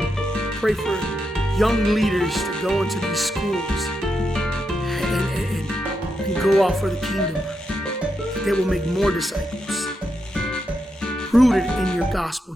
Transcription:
0.00 upright bass G1, clean electric guitar A#4 D5, low conga, high timbale, long guiro
0.17 clean electric guitar A#4 D5
0.35 transistor combo organ D4 G4 A#4, high conga, high timbale, short guiro
0.52 high timbale, short guiro
0.68 upright bass D2, low conga, high timbale, long guiro
0.78 clean electric guitar A4 C5
0.85 clean electric guitar G4 A#4
1.02 upright bass D2, transistor combo organ D4 G4 A4, high conga, low conga, high timbale, short guiro
1.19 high timbale, short guiro
1.35 upright bass G1, clean electric guitar G4 A#4, high timbale, long guiro
1.69 transistor combo organ D4 G4 A#4, clean electric guitar A#4 D5, high conga, high timbale, short guiro
1.85 high timbale, short guiro
2.02 upright bass D2, clean electric guitar G4 C5, low conga, high timbale, long guiro
2.19 clean electric guitar G4 A#4
2.35 upright bass D2, transistor combo organ D4 G4 A#4, high conga, high timbale, low timbale, short guiro
2.52 high timbale, short guiro
2.69 upright bass G1, clean electric guitar G4 A#4, low conga, high timbale, long guiro
2.86 high conga
3.02 transistor combo organ D4 G4 A#4, clean electric guitar A#4 D5, high conga, high timbale, short guiro
3.19 high timbale, short guiro
3.35 upright bass D2, clean electric guitar G4 C5, low conga, high timbale, long guiro
3.53 clean electric guitar G4 A#4
3.69 upright bass D2, transistor combo organ D4 G4 A#4, high conga, high timbale, short guiro
3.85 high timbale, short guiro
4.02 upright bass F1, clean electric guitar F4 A4, high timbale, long guiro
4.19 high conga
4.35 transistor combo organ C4 F4 A4, clean electric guitar A4 D5, high conga, high timbale, short guiro
4.52 high timbale, short guiro
4.69 upright bass C2, clean electric guitar F4 C5, low conga, high timbale, long guiro
5.02 upright bass C2, transistor combo organ C4 F4 A4, clean electric guitar F4 C5, high conga, high timbale, short guiro
5.19 clean electric guitar G4 A#4, high timbale, short guiro
5.36 upright bass G1, low conga, high timbale, long guiro
5.52 high conga
5.69 transistor combo organ D4 G4 A#4, high conga, high timbale, short guiro
5.86 high timbale, short guiro
6.02 upright bass D2, low conga, high timbale, long guiro
6.19 clean electric guitar C5, high conga
6.31 high conga
6.35 upright bass D2, transistor combo organ D4 G4 A#4, low timbale, short guiro
6.41 low conga
6.52 low conga, low timbale, short guiro
6.69 upright bass G1, clean electric guitar D5, cowbell, long guiro
7.02 transistor combo organ D4 G4 A#4, cowbell, high conga, short guiro
7.18 clean electric guitar D#5, short guiro
7.35 upright bass D2, clean electric guitar D5, cowbell, low conga, long guiro
7.68 upright bass D2, transistor combo organ D4 G4 A#4, cowbell, high conga, short guiro
7.86 clean electric guitar C5, short guiro
8.01 upright bass G1, clean electric guitar D5, cowbell, low conga, long guiro
8.19 clean electric guitar A#4
8.35 transistor combo organ D4 G4 A4, cowbell, high conga, short guiro
8.52 short guiro
8.69 upright bass D2, cowbell, low conga, long guiro
9.02 upright bass D2, transistor combo organ D4 G4 A#4, cowbell, high conga, low conga, short guiro
9.19 short guiro
9.35 upright bass D2, cowbell, long guiro
9.52 high conga
9.68 transistor combo organ D4 F#4 A4, cowbell, high conga, short guiro
9.86 short guiro
10.01 upright bass A1, cowbell, low conga, long guiro
10.35 upright bass A1, transistor combo organ D4 F#4 C5, cowbell, high conga, short guiro
10.53 short guiro
10.68 upright bass D2, cowbell, low conga, long guiro
11.01 transistor combo organ D4 F#4 A4, cowbell, high conga, short guiro
11.18 short guiro
11.35 upright bass A1, cowbell, low conga, long guiro
11.51 clean electric guitar F#5
11.68 upright bass A1, transistor combo organ D4 F#4 A4, cowbell, high conga, low conga, low timbale, short guiro
11.85 short guiro
12.01 upright bass G1, clean electric guitar G5, cowbell, long guiro

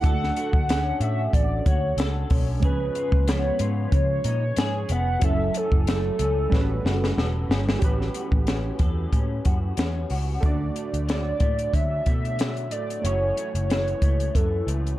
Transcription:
Already playing: clean electric guitar E4 G4, soft synth lead F#5
0.01 picked electric bass D2, synth keys A3 D4 F#4, kick, closed hi-hat
0.05 clean electric guitar A4, synth keys A4
0.23 snare
0.36 clean electric guitar F#4, closed hi-hat
0.53 picked electric bass D2, kick
0.69 clean electric guitar C#4, snare, closed hi-hat
1.00 picked electric bass A2, clean electric guitar F#4, soft synth lead E5, closed hi-hat
1.33 picked electric bass A1, soft synth lead D5, kick, closed hi-hat
1.66 picked electric bass D2, clean electric guitar F#4, soft synth lead C#5, kick, closed hi-hat
1.97 picked electric bass C#2, clean electric guitar A4, snare, closed hi-hat
2.30 picked electric bass B1, clean electric guitar C#4, kick, open hi-hat
2.60 picked electric bass C#2, clean electric guitar C#3, synth keys F3 G#3 C#4, soft synth lead B4, kick, closed hi-hat
2.64 clean electric guitar G#4, synth keys B4
2.95 clean electric guitar F4, closed hi-hat
3.12 picked electric bass C#2, kick
3.28 clean electric guitar B3, soft synth lead C#5, snare, closed hi-hat
3.59 picked electric bass G#2, clean electric guitar F4, closed hi-hat
3.92 picked electric bass C#3, soft synth lead C#5, kick, closed hi-hat
4.24 picked electric bass A#2, clean electric guitar D#4, closed hi-hat
4.56 picked electric bass G#2, clean electric guitar G#4, snare, closed hi-hat
4.89 picked electric bass F1, clean electric guitar B3, soft synth lead F#5, closed hi-hat
5.19 picked electric bass F#1, clean electric guitar F#2, synth keys F#3 C#4 E4, kick, closed hi-hat
5.24 clean electric guitar A4, synth keys A4, soft synth lead E5
5.54 clean electric guitar C#4, soft synth lead A4, closed hi-hat
5.71 picked electric bass F#1, kick
5.87 clean electric guitar A3, snare, closed hi-hat
6.19 picked electric bass C#2, clean electric guitar C#4, closed hi-hat
6.49 picked electric bass A1, clean electric guitar A2, synth keys G3 C#4 F#4, kick, snare
6.55 synth keys B4
6.85 picked electric bass F#1, clean electric guitar F#4, snare
7.04 snare
7.17 picked electric bass E1, clean electric guitar A4, snare
7.50 picked electric bass G1, clean electric guitar C#4, snare
7.69 snare
7.79 picked electric bass A1, synth keys C#4 F#4 G4, kick, closed hi-hat
7.83 clean electric guitar A2 A4, synth keys B4
8.01 snare
8.14 clean electric guitar F#4, closed hi-hat
8.32 picked electric bass A1, kick
8.47 clean electric guitar C#4, snare, closed hi-hat
8.79 picked electric bass E2, clean electric guitar A4, kick, closed hi-hat
9.12 picked electric bass A2, clean electric guitar C#4, kick, closed hi-hat
9.45 picked electric bass F#2, clean electric guitar F#4, kick, closed hi-hat
9.77 picked electric bass E2, clean electric guitar C#4, snare, closed hi-hat
10.10 picked electric bass C#2, clean electric guitar F#4, open hi-hat
10.41 picked electric bass D2, synth keys A3 D4 F#4, kick, closed hi-hat
10.46 synth keys D5
10.75 clean electric guitar A3, closed hi-hat
10.94 picked electric bass D2, closed hi-hat
11.08 clean electric guitar F#3, soft synth lead D5, snare, closed hi-hat
11.40 picked electric bass A2, clean electric guitar A3, kick, closed hi-hat
11.59 closed hi-hat
11.74 picked electric bass D3, clean electric guitar F#3, soft synth lead E5, kick, closed hi-hat
12.06 picked electric bass B2, clean electric guitar A3, kick, closed hi-hat
12.25 closed hi-hat
12.39 clean electric guitar F#3, snare, closed hi-hat
12.57 closed hi-hat
12.71 picked electric bass A2, clean electric guitar A3, soft synth lead D5, closed hi-hat
12.90 closed hi-hat
13.02 picked electric bass F#1, clean electric guitar F#2 C#4, synth keys A3 E4 F#4, soft synth lead C#5, closed hi-hat
13.06 synth keys C#5
13.37 clean electric guitar A3, closed hi-hat
13.55 picked electric bass F#1, closed hi-hat
13.69 clean electric guitar E3, soft synth lead C#5, snare, closed hi-hat
13.88 closed hi-hat
14.02 picked electric bass C#2, clean electric guitar A3, kick, closed hi-hat
14.20 closed hi-hat
14.35 picked electric bass F#2, clean electric guitar E3, soft synth lead A4, kick, closed hi-hat
14.67 picked electric bass C#2, clean electric guitar A3, closed hi-hat
14.87 closed hi-hat

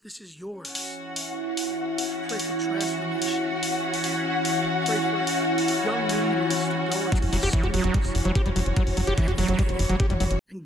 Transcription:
0.55 ambient pad E3 E4, string section C#4
0.65 open hi-hat
0.69 string section F#5
0.75 open hi-hat
0.79 string section F#4
1.16 open hi-hat
1.57 open hi-hat
1.98 open hi-hat
2.29 open hi-hat
2.39 open hi-hat
2.81 open hi-hat
3.22 open hi-hat
3.63 open hi-hat
3.94 open hi-hat
4.04 open hi-hat
4.45 open hi-hat
4.86 open hi-hat
5.27 open hi-hat
5.58 open hi-hat
5.68 open hi-hat
6.09 open hi-hat
6.50 open hi-hat
6.92 open hi-hat
7.12 acid bass F#3, ambient pad F#4, kick, closed hi-hat
7.22 analog synth bass F#1, open hi-hat
7.27 string section C#5
7.33 analog synth bass F#1, acid bass F#3, open hi-hat
7.43 analog synth bass F#1, acid bass G4, closed hi-hat
7.53 acid bass E3, kick, closed hi-hat
7.63 analog synth bass F#1, acid bass F#4, closed hi-hat
7.74 analog synth bass F#1, acid bass F#3, open hi-hat
7.84 analog synth bass F#1, acid bass F#3, closed hi-hat
7.94 acid bass G3, kick, closed hi-hat
8.05 analog synth bass F#1, closed hi-hat
8.15 analog synth bass F#1, open hi-hat
8.25 analog synth bass F#1, acid bass F#3, closed hi-hat
8.35 acid bass G4, kick, closed hi-hat
8.46 analog synth bass F#1, acid bass G3, closed hi-hat
8.56 analog synth bass F#1, acid bass F#3, open hi-hat
8.66 analog synth bass F#1, closed hi-hat
8.76 acid bass F#3, kick, closed hi-hat
8.87 analog synth bass F#1, open hi-hat
8.97 analog synth bass F#1, acid bass F#3, open hi-hat
9.07 analog synth bass F#1, acid bass G4, closed hi-hat
9.18 acid bass E3, kick, closed hi-hat
9.28 analog synth bass F#1, acid bass F#4, closed hi-hat
9.38 analog synth bass F#1, acid bass F#3, open hi-hat
9.48 analog synth bass F#1, acid bass F#3, closed hi-hat
9.59 acid bass G3, kick, closed hi-hat
9.69 analog synth bass F#1, closed hi-hat
9.79 analog synth bass F#1, open hi-hat
9.89 analog synth bass F#1, acid bass F#3, closed hi-hat
10.00 acid bass G4, kick, closed hi-hat
10.10 analog synth bass F#1, acid bass G3, closed hi-hat
10.20 analog synth bass F#1, acid bass F#3, open hi-hat
10.31 analog synth bass F#1, closed hi-hat

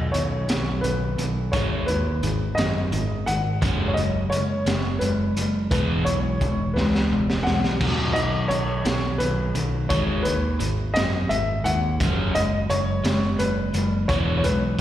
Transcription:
Already playing: picked electric bass B1, overdriven electric guitar B2 D#3
0.12 picked electric bass B1, overdriven electric guitar B2 D#3, upright piano C#5, closed hi-hat
0.48 picked electric bass B1, overdriven electric guitar B2 D#3, snare, closed hi-hat
0.81 picked electric bass B1, overdriven electric guitar B2 D#3, upright piano B4, closed hi-hat
1.18 picked electric bass B1, overdriven electric guitar B2 D#3, closed hi-hat
1.52 picked electric bass G#1, overdriven electric guitar G#2 D#3 G#3, upright piano C#5, kick, closed hi-hat
1.86 picked electric bass D#2, overdriven electric guitar G#2 D#3, upright piano B4, closed hi-hat
2.23 picked electric bass G#1, overdriven electric guitar G#2 D#3, closed hi-hat
2.55 picked electric bass F#2, overdriven electric guitar G#2, upright piano D#5, closed hi-hat
2.59 overdriven electric guitar D#3, snare
2.92 picked electric bass G#1, overdriven electric guitar G#2 D#3, closed hi-hat
3.26 picked electric bass G#1, overdriven electric guitar G#2 D#3, upright piano F#5, closed hi-hat
3.62 picked electric bass F#1, overdriven electric guitar F#3 G#3 C#4, kick, closed hi-hat
3.88 upright piano C#5
3.94 picked electric bass F#1, overdriven electric guitar F#3 G#3, upright piano D#5, closed hi-hat
4.30 picked electric bass F#1, overdriven electric guitar F#3 G#3, upright piano C#5, closed hi-hat
4.66 picked electric bass F#1, overdriven electric guitar F#3 G#3, snare, closed hi-hat
4.99 picked electric bass F#1, overdriven electric guitar F#3 G#3, upright piano B4, closed hi-hat
5.37 picked electric bass F#1, overdriven electric guitar F#3 G#3, closed hi-hat
5.71 picked electric bass E1, overdriven electric guitar E3 G#3 B3, upright piano B4, kick, closed hi-hat
6.05 picked electric bass B1, overdriven electric guitar E3 G#3, upright piano C#5, closed hi-hat
6.41 picked electric bass E1, overdriven electric guitar E3 G#3, kick, closed hi-hat
6.74 picked electric bass C#2, overdriven electric guitar E3 G#3, upright piano B4, snare
6.95 snare
7.11 picked electric bass E1, overdriven electric guitar E3 G#3
7.30 snare
7.43 picked electric bass B1, overdriven electric guitar E3 G#3, upright piano F#5, snare
7.64 snare
7.80 picked electric bass B1, overdriven electric guitar B2 D#3 F#3, kick, crash
8.13 picked electric bass B1, overdriven electric guitar B2 D#3, upright piano D#5, closed hi-hat
8.48 picked electric bass B1, overdriven electric guitar B2 D#3, upright piano C#5, closed hi-hat
8.85 picked electric bass B1, overdriven electric guitar B2 D#3, snare, closed hi-hat
9.18 picked electric bass B1, overdriven electric guitar B2 D#3, upright piano B4, closed hi-hat
9.55 picked electric bass B1, overdriven electric guitar B2 D#3, closed hi-hat
9.89 picked electric bass G#1, overdriven electric guitar G#2 D#3 G#3, upright piano C#5, kick, closed hi-hat
10.23 picked electric bass D#2, overdriven electric guitar G#2 D#3, upright piano B4, closed hi-hat
10.59 picked electric bass G#1, overdriven electric guitar G#2 D#3, closed hi-hat
10.94 picked electric bass F#2, overdriven electric guitar G#2 D#3, upright piano D#5, snare, closed hi-hat
11.29 picked electric bass G#1, overdriven electric guitar G#2 D#3, upright piano E5, closed hi-hat
11.64 picked electric bass D#2, overdriven electric guitar G#2 D#3, upright piano F#5, closed hi-hat
12.00 picked electric bass F#1, overdriven electric guitar F#3 G#3 C#4, kick, closed hi-hat
12.34 picked electric bass F#1, overdriven electric guitar F#3 G#3, upright piano D#5, closed hi-hat
12.69 picked electric bass F#1, overdriven electric guitar F#3 G#3, upright piano C#5, closed hi-hat
13.04 picked electric bass F#1, overdriven electric guitar F#3 G#3, snare, closed hi-hat
13.38 picked electric bass F#1, overdriven electric guitar F#3 G#3, upright piano B4, closed hi-hat
13.73 picked electric bass F#1, overdriven electric guitar F#3 G#3, closed hi-hat
14.08 picked electric bass E1, overdriven electric guitar E3 G#3 B3, upright piano C#5, kick, closed hi-hat
14.37 upright piano C#5
14.43 picked electric bass B1, overdriven electric guitar E3 G#3, upright piano B4, closed hi-hat

